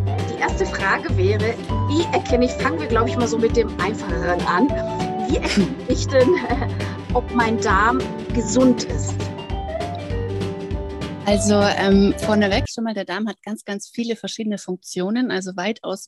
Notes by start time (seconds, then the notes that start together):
Already playing: G2
0.06 C4 E4 G4 A#4 G5, snare
0.18 C3 G3 C4 E4 G4 A#4 G5, snare, hi-hat pedal
0.36 C4 E4 G4 A#4 G5, muted upright bass stroke, snare
0.43 snare
0.48 C2 C3 G3 C4 E4 G4 D5 A#5, kick, snare
0.67 C4 E4 G4 D5 A#5, snare
0.78 C3 G3 C4 E4 G4 D5 A#5, snare, hi-hat pedal
0.96 C4 E4 G4 C6, muted upright bass stroke, snare
1.09 G2 G3 C4 E4 G4, kick, snare
1.26 C4 E4 G4, snare
1.39 C3 G3 C4 E4 G4, snare, hi-hat pedal
1.58 C4 E4 G4, muted upright bass stroke, snare
1.63 snare
1.68 G1 G2 D3 G3 B3 D4 G4 B5, kick, snare
1.87 G3 B3 D4 G4, snare
1.98 G2 D3 G3 B3 D4 G4 A5, snare, hi-hat pedal
2.18 G3 B3 D4 G4 G5, muted upright bass stroke, snare
2.29 D2 G3 B3 D4 G4 E5, kick, snare
2.47 G3 B3 D4 G4 D5, snare
2.59 G2 D3 G3 B3 D4 G4 B4, snare, hi-hat pedal
2.77 G3 B3 D4 G4 A4, muted upright bass stroke, snare
2.84 snare
2.89 G1 G2 D3 G3 B3 D4 G4, kick, snare
3.07 G3 B3 D4 E4 G4, snare
3.19 G2 D3 G3 B3 D4 G4, snare, hi-hat pedal
3.38 G3 B3 D4 G4, muted upright bass stroke, snare
3.50 D2 G3 B3 D4 G4, kick, snare
3.68 G3 B3 D4 G4, snare
3.79 G2 D3 G3 B3 D4 G4, snare, hi-hat pedal
3.97 G3 B3 D4 G4, muted upright bass stroke, snare
4.03 snare
4.09 D2 D3 A3 D4 F#4 A4, kick, snare
4.27 D4 F#4 A4, snare
4.33 snare
4.39 D3 A3 D4 F#4 A4 A5, snare, hi-hat pedal
4.57 D4 F#4 A4, muted upright bass stroke, snare
4.68 A1 A3 D4 F#4 A4 E5, kick, snare
4.87 D4 F#4 A4 A5, snare
4.99 D3 A3 D4 F#4 A4 F#5, snare, hi-hat pedal
5.18 D4 F#4 A4, muted upright bass stroke, snare
5.24 snare
5.30 C2 C3 G3 C4 E4 G4, kick, snare
5.48 C4 E4 G4, snare
5.60 C3 G3 C4 E4 G4, snare, hi-hat pedal
5.78 C4 E4 G4, muted upright bass stroke, snare
5.84 snare
5.90 G1 G3 C4 E4 G4, kick, snare
6.08 C4 E4 G4 C6, snare
6.20 C3 G3 C4 E4 G4 B5, snare, hi-hat pedal
6.37 C4 E4 G4 A5, muted upright bass stroke, snare
6.44 snare
6.49 G1 G2 D3 G3 B3 D4 G4 G5, kick, snare
6.68 G3 B3 D4 G4 E5, snare
6.79 G2 D3 G3 B3 D4 G4 D5, snare, hi-hat pedal
6.97 G3 B3 D4 G4 B4, muted upright bass stroke, snare
7.04 snare
7.09 D2 G3 B3 D4 G4 A4, kick, snare
7.28 G3 B3 D4 G4, snare
7.39 G2 D3 G3 B3 D4 G4, snare, hi-hat pedal
7.58 G3 B3 D4 G4, muted upright bass stroke, snare
7.64 snare
7.69 D2 D3 A3 D4 F#4 A4, kick, snare
7.88 D4 F#4 A4, snare
8.00 D3 A3 D4 F#4 A4, snare, hi-hat pedal
8.18 D4 F#4 A4, muted upright bass stroke, snare
8.24 snare
8.29 A1 A3 D4 F#4 A4, kick, snare
8.47 D4 F#4 A4, snare
8.59 D3 A3 D4 F#4 A4, snare, hi-hat pedal
8.77 D4 F#4 A4, muted upright bass stroke, snare
8.90 G1 G2 D3 G3 B3 D4 G4, kick, snare
9.08 G3 B3 D4 G4, snare
9.19 G2 D3 G3 B3 D4 G4, snare, hi-hat pedal
9.37 G3 B3 D4 G4 A#5, muted upright bass stroke, snare
9.49 D2 G3 B3 D4 G4 G5, kick, snare
9.68 G3 B3 D4 G4 F5, snare
9.79 G2 D3 G3 B3 D4 G4, snare, hi-hat pedal
9.98 G3 B3 D4 G4 D5, muted upright bass stroke, snare
10.04 snare
10.10 G1 G2 D3 G3 B3 D4 G4 A#4, kick, snare
10.27 G3 B3 D4 G4, snare
10.34 snare
10.41 G2 D3 G3 B3 D4 G4, snare, hi-hat pedal
10.59 G3 B3 D4 G4, muted upright bass stroke, snare
10.71 D2 G3 B3 D4 G4, kick, snare
10.89 G3 B3 D4 G4, snare
11.01 G2 D3 G3 B3 D4 G4, snare, hi-hat pedal
11.20 G3 B3 D4 G4, muted upright bass stroke, snare
11.26 snare
11.31 G1 G2 D3 G3 B3 D4 G4 E5, kick, snare
11.49 G3 B3 D4 G4 G5, snare
11.61 G2 D3 G3 B3 D4 G4 D5, snare, hi-hat pedal
11.78 B3 D4 G4 E5, muted upright bass stroke, snare
11.82 G3, snare
11.91 D2 G3 B3 D4 G4 G5, kick, snare
12.10 G3 B3 D4 G4 D5, snare
12.22 G2 D3 G3 B3 D4 G4 E5, snare, hi-hat pedal
12.40 G3 B3 D4 G4 G5, muted upright bass stroke, snare
12.46 snare
12.52 G1 G2 D3 G3 B3 D4 G4 D5, kick, snare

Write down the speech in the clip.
die erste Frage wäre, wie erkenne ich, fangen wir, glaube ich, mal so mit dem Einfacheren an. Wie erkenne ich denn, äh, ob mein Darm gesund ist? Also ähm, vorneweg schon mal, der Darm hat ganz, ganz viele verschiedene Funktionen, also weitaus